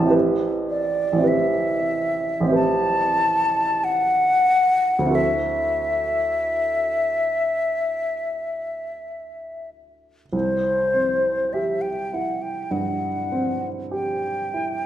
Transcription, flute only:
0, 0, Header, 1, 2, 480
1, 0, Start_track
1, 0, Tempo, 1119403
1, 61, Time_signature, 4, 2, 24, 8
1, 542, Tempo, 1287554
1, 1502, Tempo, 1321586
1, 2462, Tempo, 1284797
1, 3902, Tempo, 1197605
1, 5713, End_track
2, 0, Start_track
2, 0, Title_t, "Flute"
2, 0, Program_c, 0, 73
2, 0, Note_on_c, 0, 81, 88
2, 60, Note_off_c, 0, 81, 0
2, 299, Note_on_c, 0, 74, 88
2, 546, Note_on_c, 0, 76, 83
2, 551, Note_off_c, 0, 74, 0
2, 1019, Note_off_c, 0, 76, 0
2, 1021, Note_on_c, 0, 81, 105
2, 1503, Note_on_c, 0, 78, 120
2, 1508, Note_off_c, 0, 81, 0
2, 1978, Note_on_c, 0, 76, 88
2, 1983, Note_off_c, 0, 78, 0
2, 3663, Note_off_c, 0, 76, 0
2, 3903, Note_on_c, 0, 72, 80
2, 4380, Note_on_c, 0, 76, 64
2, 4386, Note_off_c, 0, 72, 0
2, 4494, Note_on_c, 0, 79, 70
2, 4500, Note_off_c, 0, 76, 0
2, 4626, Note_on_c, 0, 78, 69
2, 4632, Note_off_c, 0, 79, 0
2, 4737, Note_on_c, 0, 79, 70
2, 4743, Note_off_c, 0, 78, 0
2, 4856, Note_on_c, 0, 78, 77
2, 4862, Note_off_c, 0, 79, 0
2, 5243, Note_off_c, 0, 78, 0
2, 5346, Note_on_c, 0, 79, 80
2, 5713, Note_off_c, 0, 79, 0
2, 5713, End_track
0, 0, End_of_file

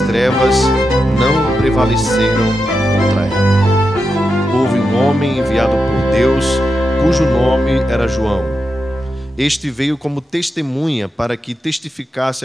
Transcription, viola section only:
0, 0, Header, 1, 2, 480
1, 0, Start_track
1, 0, Key_signature, 0, "major"
1, 0, Tempo, 583090
1, 259, Time_signature, 4, 2, 24, 8
1, 1704, Tempo, 629591
1, 3144, Tempo, 692841
1, 4104, Tempo, 716846
1, 8434, End_track
2, 0, Start_track
2, 0, Title_t, "Viola section"
2, 0, Program_c, 0, 48
2, 16, Note_on_c, 0, 59, 73
2, 82, Note_off_c, 0, 59, 0
2, 253, Note_on_c, 0, 60, 87
2, 319, Note_off_c, 0, 60, 0
2, 492, Note_on_c, 0, 60, 79
2, 558, Note_off_c, 0, 60, 0
2, 732, Note_on_c, 0, 60, 81
2, 798, Note_off_c, 0, 60, 0
2, 965, Note_on_c, 0, 60, 75
2, 1031, Note_off_c, 0, 60, 0
2, 1206, Note_on_c, 0, 60, 90
2, 1272, Note_off_c, 0, 60, 0
2, 1449, Note_on_c, 0, 60, 72
2, 1515, Note_off_c, 0, 60, 0
2, 1699, Note_on_c, 0, 60, 81
2, 1760, Note_off_c, 0, 60, 0
2, 1925, Note_on_c, 0, 60, 77
2, 1986, Note_off_c, 0, 60, 0
2, 2167, Note_on_c, 0, 64, 91
2, 2228, Note_off_c, 0, 64, 0
2, 2404, Note_on_c, 0, 64, 73
2, 2465, Note_off_c, 0, 64, 0
2, 2646, Note_on_c, 0, 64, 75
2, 2707, Note_off_c, 0, 64, 0
2, 2897, Note_on_c, 0, 64, 74
2, 2958, Note_off_c, 0, 64, 0
2, 3139, Note_on_c, 0, 65, 83
2, 3195, Note_off_c, 0, 65, 0
2, 3373, Note_on_c, 0, 65, 70
2, 3428, Note_off_c, 0, 65, 0
2, 3610, Note_on_c, 0, 65, 78
2, 3666, Note_off_c, 0, 65, 0
2, 3856, Note_on_c, 0, 65, 65
2, 3911, Note_off_c, 0, 65, 0
2, 4100, Note_on_c, 0, 64, 82
2, 6534, Note_off_c, 0, 64, 0
2, 8434, End_track
0, 0, End_of_file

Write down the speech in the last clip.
trevas não prevaleceram contra ela. Houve um homem enviado por Deus cujo nome era João. Este veio como testemunha para que testificasse